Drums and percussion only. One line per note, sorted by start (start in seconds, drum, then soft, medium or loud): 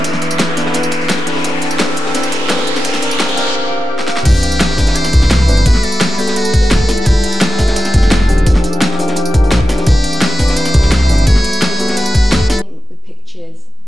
0.04 kick loud
0.04 closed hi-hat medium
0.04 tambourine medium
0.13 snare soft
0.13 closed hi-hat soft
0.22 closed hi-hat medium
0.31 tambourine medium
0.39 snare loud
0.39 closed hi-hat medium
0.39 tambourine medium
0.48 snare medium
0.57 snare soft
0.57 closed hi-hat medium
0.66 snare medium
0.74 snare soft
0.74 closed hi-hat medium
0.74 tambourine medium
0.83 tambourine medium
0.91 kick loud
0.91 closed hi-hat medium
0.91 tambourine soft
1.01 closed hi-hat soft
1.09 snare loud
1.09 closed hi-hat medium
1.09 tambourine soft
1.18 kick medium
1.18 snare soft
1.27 snare soft
1.27 closed hi-hat medium
1.27 open hi-hat medium
1.35 snare soft
1.44 kick loud
1.44 closed hi-hat loud
1.44 closed hi-hat medium
1.44 tambourine medium
1.62 closed hi-hat medium
1.71 tambourine medium
1.79 snare loud
1.79 closed hi-hat loud
1.79 closed hi-hat medium
1.79 tambourine medium
1.89 snare soft
1.96 kick medium
1.96 closed hi-hat medium
2.06 snare medium
2.15 snare soft
2.15 closed hi-hat loud
2.15 closed hi-hat medium
2.15 tambourine medium
2.23 closed hi-hat soft
2.23 tambourine medium
2.32 kick loud
2.32 closed hi-hat medium
2.32 tambourine soft
2.49 snare loud
2.49 closed hi-hat medium
2.49 tambourine medium
2.58 snare soft
2.67 closed hi-hat medium
2.76 snare soft
2.85 kick loud
2.85 closed hi-hat loud
2.85 tambourine medium
2.94 snare soft
2.94 snare medium
3.02 closed hi-hat medium
3.11 tambourine medium
3.20 snare loud
3.20 closed hi-hat medium
3.20 tambourine medium
3.28 snare medium
3.28 tambourine soft
3.37 snare soft
3.37 closed hi-hat medium
3.46 snare medium
3.99 snare medium
4.08 snare medium
4.17 snare medium
4.25 kick loud
4.25 closed hi-hat medium
4.25 closed hi-hat loud
4.25 crash loud
4.25 tambourine soft
4.43 closed hi-hat medium
4.52 tambourine medium
4.60 snare loud
4.60 closed hi-hat medium
4.60 tambourine medium
4.70 snare soft
4.78 kick medium
4.78 snare soft
4.78 closed hi-hat medium
4.78 open hi-hat medium
4.87 snare medium
4.87 closed hi-hat soft
4.95 closed hi-hat medium
4.95 closed hi-hat loud
4.95 tambourine medium
5.04 snare soft
5.04 closed hi-hat soft
5.04 tambourine medium
5.13 kick loud
5.13 closed hi-hat medium
5.13 tambourine soft
5.22 snare soft
5.31 snare loud
5.31 closed hi-hat medium
5.31 closed hi-hat loud
5.31 tambourine soft
5.40 snare soft
5.48 closed hi-hat medium
5.48 open hi-hat medium
5.48 tambourine soft
5.57 closed hi-hat soft
5.66 kick loud
5.66 closed hi-hat medium
5.66 closed hi-hat loud
5.66 tambourine soft
5.75 snare soft
5.83 closed hi-hat medium
5.92 tambourine medium
6.00 snare loud
6.00 closed hi-hat loud
6.00 closed hi-hat medium
6.00 tambourine soft
6.10 snare medium
6.18 closed hi-hat medium
6.18 open hi-hat medium
6.27 snare medium
6.27 closed hi-hat soft
6.36 closed hi-hat medium
6.36 tambourine soft
6.45 tambourine medium
6.54 kick loud
6.54 closed hi-hat medium
6.54 tambourine soft
6.63 closed hi-hat soft
6.71 snare loud
6.71 closed hi-hat medium
6.71 tambourine soft
6.80 kick medium
6.89 snare medium
6.89 closed hi-hat medium
6.89 open hi-hat medium
6.89 tambourine soft
6.97 closed hi-hat soft
7.05 kick loud
7.05 closed hi-hat loud
7.05 closed hi-hat medium
7.05 tambourine soft
7.24 closed hi-hat medium
7.32 tambourine medium
7.41 snare loud
7.41 closed hi-hat medium
7.41 tambourine soft
7.50 snare soft
7.59 kick medium
7.59 snare soft
7.59 closed hi-hat medium
7.59 open hi-hat medium
7.68 snare medium
7.68 closed hi-hat soft
7.76 closed hi-hat loud
7.76 closed hi-hat medium
7.76 tambourine soft
7.85 snare soft
7.85 closed hi-hat soft
7.85 tambourine medium
7.94 kick loud
7.94 closed hi-hat medium
7.94 tambourine soft
8.03 snare soft
8.11 snare loud
8.11 closed hi-hat medium
8.11 tambourine soft
8.20 snare soft
8.29 closed hi-hat medium
8.29 open hi-hat medium
8.29 tambourine soft
8.38 closed hi-hat soft
8.46 kick loud
8.46 closed hi-hat medium
8.46 tambourine soft
8.55 snare soft
8.55 closed hi-hat soft
8.64 closed hi-hat medium
8.73 tambourine medium
8.81 snare loud
8.81 closed hi-hat medium
8.81 closed hi-hat loud
8.81 tambourine soft
8.91 snare medium
8.99 closed hi-hat medium
8.99 open hi-hat medium
9.08 snare medium
9.08 closed hi-hat soft
9.16 closed hi-hat medium
9.16 tambourine soft
9.25 tambourine medium
9.34 kick loud
9.34 closed hi-hat medium
9.34 tambourine soft
9.44 closed hi-hat soft
9.51 snare loud
9.51 closed hi-hat medium
9.51 tambourine soft
9.61 kick medium
9.69 snare soft
9.69 open hi-hat medium
9.69 tambourine soft
9.78 snare soft
9.78 closed hi-hat soft
9.87 kick loud
9.87 closed hi-hat medium
9.87 closed hi-hat loud
9.87 tambourine soft
10.04 closed hi-hat medium
10.13 tambourine medium
10.21 snare loud
10.21 closed hi-hat medium
10.21 tambourine soft
10.31 snare soft
10.39 kick medium
10.39 snare soft
10.39 closed hi-hat medium
10.39 open hi-hat medium
10.48 snare medium
10.48 closed hi-hat soft
10.57 closed hi-hat medium
10.57 tambourine medium
10.65 snare soft
10.65 closed hi-hat soft
10.65 tambourine medium
10.74 kick loud
10.74 closed hi-hat medium
10.74 tambourine soft
10.83 snare soft
10.92 snare loud
10.92 closed hi-hat medium
10.92 tambourine soft
11.01 snare soft
11.09 closed hi-hat medium
11.09 open hi-hat medium
11.09 tambourine soft
11.18 closed hi-hat soft
11.27 kick loud
11.27 closed hi-hat loud
11.27 closed hi-hat medium
11.27 tambourine medium
11.36 snare soft
11.44 closed hi-hat medium
11.53 tambourine medium
11.62 snare loud
11.62 closed hi-hat medium
11.62 tambourine medium
11.71 snare medium
11.79 closed hi-hat medium
11.79 open hi-hat medium
11.88 snare medium
11.88 closed hi-hat soft
11.97 closed hi-hat loud
11.97 closed hi-hat medium
11.97 tambourine medium
12.06 tambourine medium
12.15 kick loud
12.15 closed hi-hat medium
12.15 tambourine soft
12.24 closed hi-hat soft
12.32 snare loud
12.32 closed hi-hat medium
12.32 tambourine medium
12.41 kick medium
12.50 snare soft
12.50 closed hi-hat medium
12.50 open hi-hat medium
12.50 tambourine soft
12.59 closed hi-hat soft